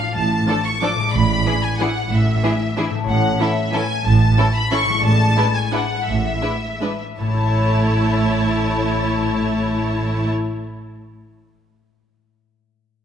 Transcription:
Already playing: A2 A3 F4 D5 F5
0.15 A1 A2 A5
0.48 F3 D4 A4
0.64 C#6
0.82 F3 D4 A4 D6
0.95 A2
1.00 G#3
1.04 E4
1.08 A1 D5
1.13 A2 B5
1.46 E3 D4 E4 G#4
1.63 G#5
1.79 E3 D4 E4 G#4 F#5
2.10 A1 A2 E5
2.43 E3 D4 E4 G#4
2.77 E3 D4 E4 G#4
2.90 A2
2.95 A3
2.99 E4
3.04 A1 C#5
3.08 A2 F#5
3.40 E3 C#4 E4 A4 E5
3.73 E3 C#4 E4 A4 G#5
4.05 A1 A2 A5
4.38 E3 C#4 E4 A4
4.54 B5
4.71 E3 C#4 E4 A4 C#6
4.85 A2
4.90 G#3
4.94 E4
4.99 D5
5.03 A1 A2 A5
5.37 G#3 D4 E4 B4
5.55 G#5
5.72 G#3 D4 E4 B4 F#5
6.05 A1 A2 E5
6.42 G#3 D4 E4 B4
6.81 G#3 D4 E4 B4
7.20 A1 A2 A3 E4 C#5 A5
7.27 A3
7.34 E4
7.41 C#5
7.48 E5

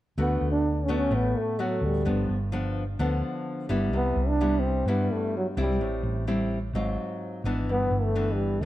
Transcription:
0.18 D2 D3 A3 B3 F#4
0.41 D2
0.52 D4
0.83 C#4
0.88 A3 B3 D4 F#4
0.97 C#4
1.11 A1 A2
1.15 B3
1.38 A3
1.59 F#3 A3 B3 F#4
1.82 D2
1.86 G3
2.05 G1 G2 F3 B3 D4
2.29 G1
2.52 F3 B3 D4
2.99 D2 D3 F3 B3 D4
3.69 G1 G3 B3 E4
3.93 C2 C3
3.97 B3
4.16 C2
4.28 D4
4.41 G3 B3 E4
4.59 C4
4.86 G2 G3 B3 E4
5.12 A3
5.37 F#3
5.57 C2 G3 C4 E4
5.61 G3
5.80 A1 A2
6.03 A1
6.27 G3 C4 E4
6.73 G#1 G#2 F#3 C4 F4
7.44 G#1 E3 B3 D4
7.67 G1 G2
7.72 B3
7.91 G1
8.03 A3
8.15 E3 B3 D4
8.33 G3
8.61 D2

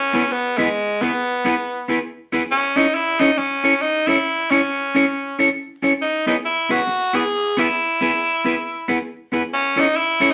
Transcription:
Already playing: C#4
0.13 B3 E4 G#4 B4
0.32 B3
0.57 G#3 B3 E4 G#4 B4
1.01 B3 E4 G#4 B4
1.45 B3 E4 G#4 B4
1.88 B3 E4 G#4 B4
2.32 B3 E4 G#4 B4
2.51 C#4
2.76 C#4 D#4 E4 A4 C#5
2.94 E4
3.20 C#4 D#4 E4 A4 C#5
3.37 C#4, muted clean electric guitar stroke
3.64 C#4 E4 A4 C#5
3.82 D#4
4.07 C#4 E4 A4 C#5
4.50 C#4 E4 A4 C#5
4.95 C#4 E4 A4 C#5
5.39 C#4 E4 A4 C#5
5.82 C#4 E4 A4 C#5
6.02 D#4
6.26 B3 D#4 E4 G#4 B4
6.45 E4
6.69 B3 E4 F#4 G#4 B4
6.87 muted clean electric guitar stroke
7.13 B3 E4 G#4 B4
7.57 B3 E4 G#4 B4
8.01 B3 E4 G#4 B4
8.44 B3 E4 G#4 B4
8.88 B3 E4 G#4 B4
9.32 B3 E4 G#4 B4
9.53 C#4
9.76 C#4 E4 A4 C#5
9.80 D#4
9.97 E4
10.20 C#4 E4 A4 C#5

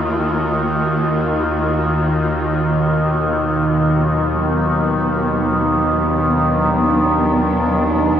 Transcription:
Already playing: D#2 D#3 A#3 F4 F#4
2.70 B2
3.64 F#3
4.29 B3
6.12 D4

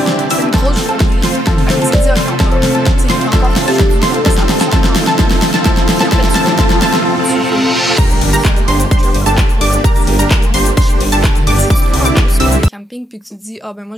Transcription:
Already playing: D3 E3 G3 C4 D4 E4 G4 D5 D6, riser
0.07 snare, closed hi-hat
0.19 closed hi-hat
0.30 C4 D4 E4 G4 E5 E6, open hi-hat
0.42 closed hi-hat
0.53 C3 F3 A3 C4 F4 A4 A5, kick, snare, closed hi-hat
0.65 closed hi-hat
0.77 snare, open hi-hat
0.89 C4 F4 A4 A5, closed hi-hat
1.00 kick, snare, closed hi-hat
1.12 closed hi-hat
1.23 C4 F4 C5 C6, snare, open hi-hat
1.35 closed hi-hat
1.46 F3 A3 C4 F4 A4 A5, kick, snare, closed hi-hat
1.58 open hi-hat
1.70 C5, snare, open hi-hat
1.82 C4 F4 A4 A5, closed hi-hat
1.93 D5, kick, snare, closed hi-hat
2.05 D5, closed hi-hat
2.17 C4 F4 C5 C6, snare, open hi-hat
2.28 closed hi-hat
2.39 F3 A3 C4 F4 A4 E5 A5, kick, snare, closed hi-hat
2.52 C5, closed hi-hat
2.63 snare, open hi-hat
2.75 C4 F4 A4 A5, closed hi-hat
2.86 kick, snare, closed hi-hat
2.98 closed hi-hat
3.10 C4 F4 C5 C6, snare, open hi-hat
3.21 closed hi-hat
3.32 F3 A3 C4 F4 A4 A5, kick, snare, closed hi-hat
3.45 closed hi-hat
3.56 snare, open hi-hat
3.68 C4 F4 G4 A4 A5, open hi-hat
3.79 G4, kick, snare, closed hi-hat
3.91 closed hi-hat
4.02 C4 F4 C5 C6, snare, open hi-hat
4.14 A4, closed hi-hat
4.25 D3 F3 A3 C4 F4 A4 A5, kick, snare, closed hi-hat
4.38 snare, closed hi-hat
4.49 snare, open hi-hat
4.61 C4 F4 A4 A5, snare, closed hi-hat
4.71 F3 A3 C4 F4 A4 A5, kick, snare, closed hi-hat
4.84 snare, closed hi-hat
4.96 snare, open hi-hat
5.07 C4 F4 A4 A5, snare, closed hi-hat
5.18 F3 A3 C4 F4 A4 A5, kick, snare, closed hi-hat
5.31 snare, open hi-hat
5.42 snare, open hi-hat
5.54 C4 F4 A4 A5, snare, closed hi-hat
5.64 F3 A3 C4 A4 A5, kick, snare, closed hi-hat
5.77 snare, closed hi-hat
5.89 snare, open hi-hat
6.00 C4 F4 A4 A5, snare, closed hi-hat
6.11 F3 A3 C4 G4 A4 A5, kick, snare, closed hi-hat
6.24 snare, closed hi-hat
6.34 F3 A3 C4 F4 A4 A5, snare, open hi-hat
6.47 snare, closed hi-hat
6.57 F3 A3 C4 F4 A4 A5, kick, snare, closed hi-hat
6.70 snare, closed hi-hat
6.81 F3 A3 C4 F4 A4 A5, snare, open hi-hat
6.94 snare, closed hi-hat
7.05 C4 F4 A4, reverse cymbal
7.28 C4 F4 A4
7.51 C4 F4 A4
7.75 C4 F4 A4
7.98 D3 G3 A#3 D4 G4 A#4 A#5, kick, closed hi-hat, crash, impact, cabasa
8.10 closed hi-hat, cabasa
8.21 G1, open hi-hat
8.33 D4 G4 A#4 A#5, closed hi-hat, cabasa
8.45 kick, clap, closed hi-hat, cabasa
8.56 closed hi-hat, cabasa
8.68 G1 D4 G4 C5 C6, open hi-hat
8.80 closed hi-hat, cabasa
8.91 D4 G4 C5 C6, kick, closed hi-hat, cabasa
9.03 open hi-hat, cabasa
9.14 G1, open hi-hat
9.26 G1 D4 G4 A4 A5, closed hi-hat, cabasa
9.38 kick, clap, closed hi-hat, cabasa
9.49 closed hi-hat, cabasa
9.61 G1 D4 G4 D5 D6, open hi-hat
9.73 closed hi-hat, cabasa
9.84 D4 G4 A#4 A#5, kick, closed hi-hat, cabasa
9.96 closed hi-hat, cabasa
10.07 G1, open hi-hat
10.19 D4 G4 A#4 A#5, closed hi-hat, cabasa
10.31 kick, clap, closed hi-hat, cabasa
10.42 closed hi-hat, cabasa
10.54 G1 D4 G4 C5 C6, open hi-hat
10.66 closed hi-hat, cabasa
10.77 D4 G4 C5 C6, kick, closed hi-hat, cabasa
10.89 closed hi-hat, cabasa
11.00 G1, open hi-hat
11.12 G1 D4 G4 A4 A5, open hi-hat, cabasa
11.24 kick, clap, closed hi-hat, cabasa
11.35 closed hi-hat, cabasa
11.47 G1 D4 G4 D5 D6, open hi-hat
11.59 closed hi-hat, cabasa
11.70 C4 D4 E4 G4 D5 D6, kick, closed hi-hat, cabasa
11.82 closed hi-hat, cabasa
11.94 C2, open hi-hat
12.05 C4 D4 E4 G4 D5 D6, closed hi-hat, cabasa
12.17 kick, clap, closed hi-hat, cabasa
12.28 closed hi-hat, cabasa
12.40 C2 C4 D4 E4 G4 E5 E6, open hi-hat
12.52 closed hi-hat, cabasa
12.63 C4 D4 E4 G4 E5 E6, kick, closed hi-hat, cabasa

